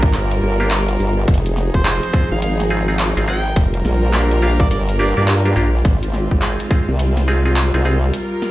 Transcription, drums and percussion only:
0.03 kick
0.13 clap, closed hi-hat
0.31 closed hi-hat
0.71 clap, closed hi-hat
0.88 closed hi-hat
1.00 shaker
1.28 kick, closed hi-hat
1.34 closed hi-hat
1.38 closed hi-hat
1.46 closed hi-hat
1.57 snare
1.74 kick
1.85 clap, closed hi-hat
2.03 closed hi-hat
2.14 kick, shaker
2.42 closed hi-hat
2.60 snare, closed hi-hat
2.99 clap, closed hi-hat
3.17 closed hi-hat
3.28 shaker
3.56 kick, closed hi-hat
3.74 closed hi-hat
3.85 snare
4.13 clap, closed hi-hat
4.31 closed hi-hat
4.42 shaker
4.60 kick
4.71 closed hi-hat
4.89 closed hi-hat
5.28 clap, closed hi-hat
5.45 closed hi-hat
5.57 shaker
5.85 kick, closed hi-hat
6.03 closed hi-hat
6.13 snare
6.31 kick
6.42 clap, closed hi-hat
6.60 closed hi-hat
6.71 kick, shaker
6.99 closed hi-hat
7.17 snare, closed hi-hat
7.56 clap, closed hi-hat
7.74 closed hi-hat
7.85 shaker
8.14 closed hi-hat
8.42 snare

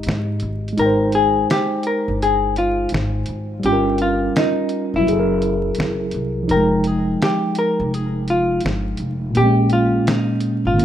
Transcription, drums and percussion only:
0.03 closed hi-hat
0.08 finger snap, snare
0.40 closed hi-hat
0.68 closed hi-hat
0.78 closed hi-hat
1.12 closed hi-hat
1.50 finger snap, snare, closed hi-hat
1.83 closed hi-hat
2.22 closed hi-hat
2.56 closed hi-hat
2.89 closed hi-hat
2.94 finger snap, snare
3.26 closed hi-hat
3.63 closed hi-hat
3.98 closed hi-hat
4.36 finger snap, snare, closed hi-hat
4.69 closed hi-hat
5.08 closed hi-hat
5.42 closed hi-hat
5.75 closed hi-hat
5.80 finger snap, snare
6.11 closed hi-hat
6.49 closed hi-hat
6.84 closed hi-hat
7.22 finger snap, snare, closed hi-hat
7.55 closed hi-hat
7.94 closed hi-hat
8.28 closed hi-hat
8.60 closed hi-hat
8.66 finger snap, snare
8.97 closed hi-hat
9.35 closed hi-hat
9.70 closed hi-hat
10.07 finger snap, snare, closed hi-hat
10.40 closed hi-hat
10.79 closed hi-hat

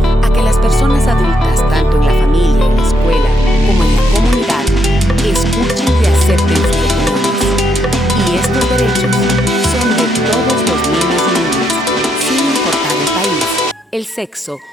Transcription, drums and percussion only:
4.16 closed hi-hat, ride
4.24 snare
4.33 cross-stick, closed hi-hat, ride
4.41 snare
4.50 snare, closed hi-hat, ride
4.58 snare
4.67 closed hi-hat, ride
4.75 snare
4.84 closed hi-hat, ride
5.01 closed hi-hat, ride
5.10 cross-stick
5.18 snare, closed hi-hat, ride
5.36 closed hi-hat, ride
5.44 snare
5.53 closed hi-hat, ride
5.61 snare
5.69 cross-stick, closed hi-hat, ride
5.79 snare
5.87 snare, closed hi-hat, ride
6.04 snare, closed hi-hat, ride
6.13 snare
6.21 closed hi-hat, ride
6.30 cross-stick
6.38 closed hi-hat, ride
6.47 snare
6.55 snare, closed hi-hat, ride
6.64 cross-stick
6.73 closed hi-hat, open hi-hat
6.89 closed hi-hat, ride
6.98 snare
7.07 cross-stick, closed hi-hat, ride
7.15 snare
7.24 snare, closed hi-hat, ride
7.33 snare
7.41 snare, closed hi-hat, ride
7.50 snare
7.58 closed hi-hat, ride
7.76 closed hi-hat, ride
7.84 cross-stick
7.93 snare, closed hi-hat, ride
8.10 closed hi-hat, ride
8.18 snare
8.26 closed hi-hat, ride
8.36 snare
8.44 cross-stick, closed hi-hat, ride
8.53 snare
8.61 snare, closed hi-hat, ride
8.78 closed hi-hat, ride
8.87 snare
8.95 closed hi-hat, ride
9.04 cross-stick
9.13 closed hi-hat, ride
9.21 snare
9.29 snare, closed hi-hat, ride
9.38 cross-stick
9.47 closed hi-hat, open hi-hat
9.64 closed hi-hat, ride
9.73 snare
9.81 closed hi-hat, ride
9.90 snare
9.98 snare, closed hi-hat, ride
10.06 snare
10.15 closed hi-hat, ride
10.24 snare
10.33 closed hi-hat, ride
10.49 closed hi-hat, ride
10.67 snare, closed hi-hat, ride
10.84 closed hi-hat, ride
10.93 snare
11.01 closed hi-hat, ride
11.10 snare
11.18 closed hi-hat, ride
11.27 snare
11.35 snare, closed hi-hat, ride
11.52 snare, closed hi-hat, ride
11.61 snare
11.70 closed hi-hat, ride
11.87 closed hi-hat, ride
11.96 snare
12.04 snare, closed hi-hat, ride
12.21 closed hi-hat, open hi-hat
12.38 closed hi-hat, ride
12.47 snare
12.56 closed hi-hat, ride
12.64 snare
12.73 snare, closed hi-hat, ride
12.81 snare
12.90 closed hi-hat, ride
12.99 snare
13.07 closed hi-hat, ride
13.24 closed hi-hat, ride
13.41 snare, closed hi-hat, ride
13.58 closed hi-hat, ride
13.67 snare

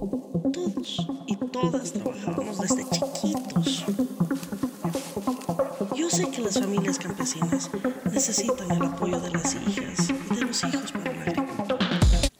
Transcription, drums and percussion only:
11.80 snare
11.91 snare
12.02 kick, closed hi-hat, crash, tambourine
12.13 tambourine
12.23 open hi-hat, ride, tambourine

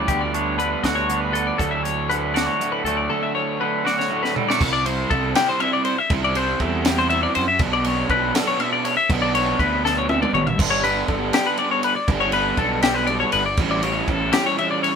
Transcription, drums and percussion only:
0.08 kick, closed hi-hat
0.34 closed hi-hat
0.60 closed hi-hat
0.84 kick, snare, closed hi-hat
1.10 closed hi-hat
1.35 closed hi-hat
1.59 kick, closed hi-hat
1.85 closed hi-hat
2.11 closed hi-hat
2.36 snare, closed hi-hat
2.61 closed hi-hat
2.86 closed hi-hat
3.87 snare
4.00 snare
4.25 snare
4.36 floor tom
4.50 snare
4.61 kick, crash
4.86 ride
5.11 kick, ride
5.35 snare, ride
5.60 ride
5.85 ride
6.10 kick, ride
6.35 ride
6.60 kick, ride
6.85 snare, ride
7.10 ride
7.35 ride
7.59 kick, ride
7.84 ride
8.09 kick, ride
8.35 snare, ride
8.60 ride
8.85 ride
9.10 kick, ride
9.35 ride
9.59 kick, ride
9.86 snare
10.09 high tom
10.23 mid tom
10.35 mid tom
10.47 floor tom
10.59 kick, crash
10.84 ride
11.08 kick, ride
11.33 snare, ride
11.57 ride
11.83 ride
12.08 kick, ride
12.32 ride
12.57 kick, ride
12.83 snare, ride
13.07 ride
13.32 ride
13.57 kick, ride
13.83 ride
14.08 kick, ride
14.33 snare, ride
14.58 ride
14.84 ride

